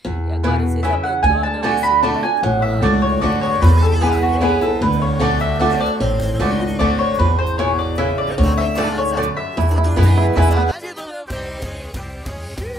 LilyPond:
<<
  \new Staff \with { instrumentName = "Mandolin" } { \time 3/4 \key e \mixolydian \tempo 4 = 151 r2 e''8 fis''8 | gis''8 a''8 gis''8 b''8 a''8 gis''8 | fis''8 e''8 d''8 cis''8 d''8 cis''8 | b'8 a'8 gis'8 fis'8 gis'8 a'8 |
b'8 cis''8 d''8 e''8 fis''8 d''8 | r2 d''8 cis''8 | b'8 c''8 cis''8 d''8 e''8 d''8 | cis''8 e''8 d''8 cis''8 d''8 e''8 |
r2 e''8 fis''8 | }
  \new Staff \with { instrumentName = "Mandolin" } { \time 3/4 \key e \mixolydian r4 <b e' b' gis''>8 r8 <b e' b' gis''>8 r8 | r4 <a fis' d'' a''>8 r8 <a fis' d'' a''>8 r8 | r4 <a fis' d'' a''>8 r8 <a fis' d'' a''>8 r8 | r4 <b e' b' gis''>8 r8 <b e' b' gis''>8 r8 |
r4 <a fis' d'' a''>8 r8 <a fis' d'' a''>8 r8 | r4 <a fis' d'' a''>8 r8 <a fis' d'' a''>8 r8 | r4 <b e' b' gis''>8 r8 <b e' b' gis''>8 r8 | r4 <a fis' d'' a''>8 r8 <a fis' d'' a''>8 r8 |
r4 <b e' b' gis''>8 r8 <b e' b' gis''>8 r8 | }
  \new Staff \with { instrumentName = "Five-string banjo" } { \time 3/4 \key e \mixolydian r2. | r2. | r2. | r2. |
r2. | r2. | r2. | r2. |
e'8 e'8 b8 e'8 e'8 b8 | }
  \new Staff \with { instrumentName = "Steel-string acoustic guitar" } { \time 3/4 \key e \mixolydian << { r2. | r4 <d a d' fis'>4 <d a d' fis'>8 <d' fis'>8 | r4 <a d' fis'>4 <d a d' fis'>4 | r4 <e gis b e'>4 <e gis b e'>8 <b e'>8 |
r4 <d a d' fis'>4 <d a d' fis'>4 | r4 <d a d' fis'>8 <d' fis'>8 <d a d' fis'>4 | r2. | r2. |
r4 <e gis b e'>4 <e gis b e'>4 | } \\ { e,4 b,4 cis4 | d2 r4 | a,2 r4 | e,2 r4 |
d2 r4 | a,2 r4 | e,4 b,4 cis4 | d4 gis,4 fis,4 |
e,2 r4 | } >> }
  \new Staff \with { instrumentName = "Upright bass" } { \clef bass \time 3/4 \key e \mixolydian e,2. | d,2. | a,,4 cis,4 d,4 | e,2. |
d,2. | a,,4 cis,4 d,4 | e,2. | d,2. |
e,4 fis,4 e,4 | }
>>